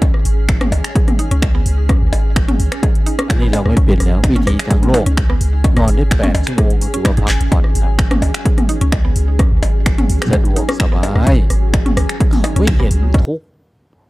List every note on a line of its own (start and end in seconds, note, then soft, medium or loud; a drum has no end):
0.00 0.11 C#2 loud
0.00 13.25 C#4 medium
0.00 0.05 C#4 medium
0.00 13.25 G#4 medium
0.00 13.25 G#5 medium
0.00 kick loud
0.00 closed hi-hat medium
0.00 percussion blips medium
0.14 cross-stick soft
0.25 0.67 G#1 medium
0.25 open hi-hat medium
0.49 finger snap medium
0.49 kick loud
0.49 closed hi-hat medium
0.61 0.65 C#4 medium
0.61 cross-stick medium
0.61 closed hi-hat soft
0.61 mid tom medium
0.72 0.81 C#2 medium
0.72 open hi-hat medium
0.72 percussion blips medium
0.84 finger snap medium
0.84 closed hi-hat soft
0.95 1.00 G#4 medium
0.95 kick loud
0.95 closed hi-hat medium
1.08 cross-stick soft
1.08 closed hi-hat soft
1.08 mid tom medium
1.19 1.22 D#4 medium
1.19 open hi-hat medium
1.31 1.61 C#2 loud
1.31 1.36 C#4 medium
1.31 closed hi-hat soft
1.42 finger snap medium
1.42 kick loud
1.42 cross-stick soft
1.42 closed hi-hat medium
1.42 percussion blips medium
1.55 1.57 B3 medium
1.66 1.96 C#2 medium
1.66 open hi-hat medium
1.89 1.92 C#4 medium
1.89 kick loud
1.89 cross-stick medium
1.89 closed hi-hat medium
2.01 2.10 C#2 medium
2.13 2.55 G#1 medium
2.13 open hi-hat medium
2.13 percussion blips medium
2.36 finger snap medium
2.36 kick loud
2.36 cross-stick soft
2.36 closed hi-hat medium
2.48 2.53 C#4 medium
2.48 closed hi-hat soft
2.48 mid tom medium
2.60 2.69 C#2 medium
2.60 open hi-hat medium
2.72 finger snap medium
2.72 cross-stick soft
2.72 closed hi-hat soft
2.83 2.88 G#4 medium
2.83 kick loud
2.83 closed hi-hat medium
2.83 percussion blips medium
2.95 closed hi-hat soft
3.06 3.09 D#4 medium
3.06 open hi-hat medium
3.19 3.23 C#4 medium
3.19 cross-stick medium
3.19 closed hi-hat soft
3.30 finger snap medium
3.30 kick loud
3.30 closed hi-hat medium
3.42 3.45 B3 medium
3.53 open hi-hat medium
3.53 percussion blips medium
3.66 3.74 C#2 medium
3.66 cross-stick soft
3.77 3.86 C#2 loud
3.77 3.80 C#4 medium
3.77 kick loud
3.77 closed hi-hat medium
4.00 4.42 G#1 medium
4.00 cross-stick soft
4.00 open hi-hat medium
4.24 finger snap medium
4.24 kick loud
4.24 closed hi-hat medium
4.24 percussion blips medium
4.36 4.40 C#4 medium
4.36 closed hi-hat soft
4.36 mid tom medium
4.47 4.56 C#2 medium
4.47 cross-stick medium
4.47 open hi-hat medium
4.59 finger snap medium
4.59 closed hi-hat soft
4.71 4.75 G#4 medium
4.71 kick loud
4.71 closed hi-hat medium
4.83 closed hi-hat soft
4.83 mid tom medium
4.94 4.97 D#4 medium
4.94 cross-stick soft
4.94 open hi-hat medium
4.94 percussion blips medium
5.06 5.36 C#2 loud
5.06 5.11 C#4 medium
5.06 closed hi-hat soft
5.17 finger snap medium
5.17 kick medium
5.17 closed hi-hat medium
5.30 5.32 B3 medium
5.30 cross-stick soft
5.41 5.71 C#2 loud
5.41 open hi-hat medium
5.64 5.67 C#4 medium
5.64 kick loud
5.64 closed hi-hat medium
5.64 percussion blips medium
5.77 5.85 C#2 medium
5.77 cross-stick medium
5.77 closed hi-hat soft
5.88 6.30 G#1 medium
5.88 open hi-hat medium
6.11 finger snap loud
6.11 kick loud
6.11 closed hi-hat medium
6.23 6.28 C#4 medium
6.23 cross-stick soft
6.23 closed hi-hat soft
6.23 mid tom medium
6.35 6.44 C#2 medium
6.35 open hi-hat medium
6.35 percussion blips medium
6.47 finger snap medium
6.47 closed hi-hat soft
6.58 6.63 G#4 medium
6.58 kick loud
6.58 cross-stick soft
6.58 closed hi-hat medium
6.70 closed hi-hat soft
6.81 open hi-hat medium
6.94 6.96 C#4 medium
6.94 closed hi-hat soft
7.05 7.10 D#4 medium
7.05 finger snap medium
7.05 kick loud
7.05 cross-stick medium
7.05 closed hi-hat medium
7.05 percussion blips medium
7.17 7.25 G#1 medium
7.17 7.22 G#4 medium
7.17 closed hi-hat soft
7.28 7.37 G#1 loud
7.28 clap medium
7.28 open hi-hat medium
7.41 7.49 G#1 medium
7.41 closed hi-hat soft
7.52 7.61 C#2 loud
7.52 13.25 F#3 medium
7.52 7.55 C#4 medium
7.52 13.25 F#4 medium
7.52 kick loud
7.52 closed hi-hat medium
7.52 percussion blips medium
7.64 cross-stick soft
7.75 8.17 G#1 medium
7.75 open hi-hat medium
7.99 finger snap loud
7.99 kick loud
7.99 closed hi-hat medium
8.11 8.15 C#4 medium
8.11 cross-stick medium
8.11 closed hi-hat soft
8.11 mid tom medium
8.22 8.31 C#2 medium
8.22 open hi-hat medium
8.22 percussion blips medium
8.34 finger snap medium
8.34 closed hi-hat soft
8.45 8.50 G#4 medium
8.45 kick loud
8.45 closed hi-hat medium
8.58 cross-stick soft
8.58 closed hi-hat soft
8.58 mid tom medium
8.69 8.72 D#4 medium
8.69 open hi-hat medium
8.81 9.11 C#2 loud
8.81 8.86 C#4 medium
8.81 closed hi-hat soft
8.92 finger snap medium
8.92 kick loud
8.92 cross-stick soft
8.92 closed hi-hat medium
8.92 percussion blips medium
9.05 9.07 B3 medium
9.16 9.46 C#2 loud
9.16 open hi-hat medium
9.39 9.42 C#4 medium
9.39 kick loud
9.39 cross-stick medium
9.39 closed hi-hat medium
9.52 9.60 C#2 loud
9.63 10.05 G#1 medium
9.63 open hi-hat loud
9.63 percussion blips medium
9.86 finger snap loud
9.86 kick loud
9.86 cross-stick soft
9.86 closed hi-hat medium
9.98 10.03 C#4 medium
9.98 closed hi-hat soft
9.98 mid tom medium
10.10 10.19 C#2 medium
10.10 open hi-hat medium
10.22 finger snap medium
10.22 cross-stick soft
10.22 closed hi-hat soft
10.33 10.38 G#4 medium
10.33 kick loud
10.33 closed hi-hat medium
10.33 percussion blips medium
10.45 closed hi-hat soft
10.56 10.59 D#4 medium
10.56 open hi-hat medium
10.69 10.73 C#4 medium
10.69 cross-stick medium
10.69 closed hi-hat soft
10.80 finger snap medium
10.80 kick loud
10.80 closed hi-hat medium
10.92 10.95 B3 medium
11.03 open hi-hat medium
11.03 percussion blips medium
11.16 11.24 C#2 medium
11.16 cross-stick soft
11.27 11.36 C#2 loud
11.27 11.30 C#4 medium
11.27 kick loud
11.27 closed hi-hat medium
11.50 11.92 G#1 medium
11.50 cross-stick soft
11.50 open hi-hat loud
11.74 finger snap loud
11.74 kick loud
11.74 closed hi-hat medium
11.74 percussion blips medium
11.86 11.90 C#4 medium
11.86 closed hi-hat soft
11.86 mid tom medium
11.97 12.06 C#2 medium
11.97 cross-stick medium
11.97 open hi-hat medium
12.09 finger snap medium
12.09 closed hi-hat soft
12.20 12.25 G#4 medium
12.20 kick loud
12.20 closed hi-hat medium
12.33 closed hi-hat soft
12.33 mid tom medium
12.44 12.47 D#4 medium
12.44 cross-stick soft
12.44 open hi-hat loud
12.44 percussion blips medium
12.56 12.86 C#2 loud
12.56 12.61 C#4 medium
12.56 closed hi-hat soft
12.67 finger snap medium
12.67 kick loud
12.67 closed hi-hat medium
12.80 12.82 B3 medium
12.80 cross-stick soft
12.91 13.21 C#2 loud
12.91 open hi-hat loud
13.14 13.17 C#4 medium
13.14 kick loud
13.14 closed hi-hat medium
13.14 percussion blips medium